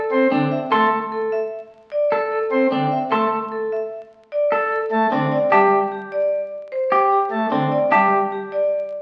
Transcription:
0.00 0.18 A4 medium
0.12 0.27 C4 medium
0.32 0.47 D3 medium
0.32 0.58 C4 medium
0.52 0.78 E5 medium
0.72 0.87 A3 medium
0.72 0.98 A4 medium
0.72 0.98 C6 medium
1.12 1.38 A4 medium
1.32 1.58 E5 medium
1.92 2.18 D5 medium
2.12 2.38 A4 medium
2.32 2.58 A4 soft
2.52 2.67 C4 medium
2.71 2.87 D3 medium
2.71 2.98 C4 soft
2.92 3.18 E5 medium
3.12 3.27 A3 medium
3.12 3.38 A4 medium
3.12 3.38 C6 medium
3.52 3.78 A4 soft
3.72 3.98 E5 medium
4.32 4.58 D5 medium
4.52 4.78 A4 soft
4.72 4.98 A4 soft
4.92 5.07 A3 medium
5.12 5.27 D3 medium
5.12 5.38 C4 medium
5.32 5.58 D5 medium
5.52 5.67 G3 medium
5.52 5.78 G4 medium
5.52 5.78 E5 medium
5.52 5.78 A5 medium
5.92 6.18 G4 medium
6.12 6.38 D5 medium
6.72 6.98 C5 medium
6.92 7.18 G4 medium
7.12 7.38 G4 soft
7.31 7.47 A3 medium
7.52 7.67 D3 medium
7.52 7.78 C4 medium
7.72 7.98 D5 medium
7.92 8.07 G3 medium
7.92 8.18 G4 medium
7.92 8.18 E5 medium
7.92 8.18 A5 medium
8.32 8.58 G4 medium
8.52 8.78 D5 medium

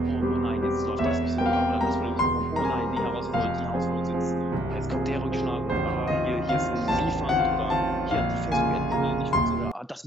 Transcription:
0.00 0.21 E1 soft
0.00 0.21 E2 medium
0.00 0.81 C5 medium
0.22 0.58 G3 soft
0.22 0.58 C4 soft
0.22 0.58 G4 soft
0.61 0.97 G3 soft
0.61 0.98 C4 soft
0.61 0.98 G4 soft
0.99 1.39 E1 soft
0.99 1.39 E2 medium
0.99 1.07 E5 medium
1.06 1.13 C#5 medium
1.11 1.39 E5 medium
1.38 1.77 G3 soft
1.38 1.77 C4 soft
1.38 1.78 A#4 soft
1.38 1.46 G5 medium
1.46 1.54 F5 medium
1.53 1.81 G5 medium
1.81 2.17 G3 soft
1.81 2.17 C4 soft
1.81 2.17 A#4 soft
1.81 2.20 A#5 medium
2.19 2.57 E1 soft
2.19 2.57 E2 soft
2.19 2.57 C6 medium
2.56 2.94 G3 soft
2.56 2.93 C4 soft
2.56 2.94 A#4 soft
2.56 2.67 A#5 medium
2.65 2.96 G#5 medium
2.97 3.32 G3 soft
2.97 3.32 C4 soft
2.97 3.32 A#4 soft
2.97 3.35 A#5 medium
3.34 3.72 F1 soft
3.34 3.72 F2 medium
3.34 5.51 F5 medium
3.74 4.09 F3 soft
3.74 4.09 C4 soft
3.74 4.10 G#4 soft
4.14 4.48 F3 soft
4.14 4.48 C4 soft
4.14 4.49 G#4 soft
4.52 4.90 C1 soft
4.52 4.90 C2 soft
4.91 5.28 F3 soft
4.91 5.28 C4 soft
4.91 5.28 G#4 soft
5.31 5.67 F3 soft
5.31 5.67 C4 soft
5.31 5.67 G#4 soft
5.70 6.08 A0 medium
5.70 6.08 A1 medium
5.70 6.08 C5 medium
6.07 6.46 D#3 soft
6.07 6.46 C4 soft
6.07 6.46 F4 soft
6.07 6.49 D#5 medium
6.49 6.86 D#3 soft
6.49 6.86 C4 soft
6.49 6.86 F4 soft
6.49 6.89 F5 medium
6.88 7.28 A0 medium
6.88 7.28 A1 medium
6.88 7.29 A5 medium
7.29 7.68 D#3 soft
7.29 7.68 C4 soft
7.29 7.68 F4 soft
7.29 7.40 F#5 medium
7.39 7.71 F5 medium
7.70 8.08 D#3 soft
7.70 8.08 C4 soft
7.70 8.09 F4 soft
7.70 8.12 A5 medium
8.11 8.51 A#0 soft
8.11 8.51 A#1 medium
8.11 8.51 F5 medium
8.52 8.89 C#3 soft
8.52 8.89 A#3 soft
8.52 8.90 F4 soft
8.52 8.93 G#5 medium
8.92 9.29 C#3 soft
8.92 9.29 A#3 soft
8.92 9.29 F4 soft
8.92 9.32 A#5 medium
9.33 9.71 D#1 soft
9.33 9.71 D#2 medium
9.33 9.71 C6 medium

